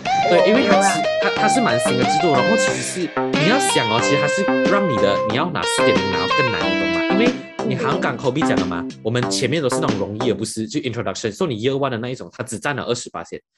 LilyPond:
<<
  \new Staff \with { instrumentName = "Overdriven electric guitar" } { \time 4/4 \key c \mixolydian \tempo 4 = 92 g''16 f''16 ees''16 bes'16 g''16 f''16 ees''16 bes'16 g''16 f''16 ees''16 bes'16 g''16 f''16 c''8 | r4 ees'16 g'16 bes'8 c''2 | r8 bes'16 c''16 bes'16 bes'16 c''16 bes'16 e'4 r4 | r1 | }
  \new Staff \with { instrumentName = "Analog synth bass" } { \clef bass \time 4/4 \key c \mixolydian g,,8 r16 g,8. g,,16 r16 d,8 r16 g,8 g,,16 g,8 | c,8 r16 c8. c,16 r16 g,8 r16 c8 c,16 c,8 | c,8 r16 c8. c,16 r16 g,8 r16 c8 c,16 c,8 | c,8 r16 c8. c,16 r16 g,8 r16 c8 r16 c,8 | }
  \new DrumStaff \with { instrumentName = "Drums" } \drummode { \time 4/4 <hh bd>8 hh16 bd16 <hh sn>8 hh8 <hh bd>8 <hh bd>8 <hh sn>8 <hh sn>8 | <cymc bd>8 hh8 <hh sn>8 hh8 <hh bd>8 hh8 <hh sn>8 <hh sn>16 sn16 | <hh bd>8 hh16 sn16 <hh sn>8 hh8 <hh bd>8 hh8 <hh sn>8 hh8 | <hh bd>8 hh16 sn16 <hh sn>8 hh8 <hh bd>8 hh8 <hh sn>8 hh8 | }
>>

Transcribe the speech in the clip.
对，因为它其它它是蛮新的制度，然后其实是你要想哦，其实它是让你的你要拿四点零拿更难，你懂吗？因为你航港口 B 讲了嘛，我们前面都是那种容易而不是就 introduction，说你 year one 的那一种，它只占了二十八线，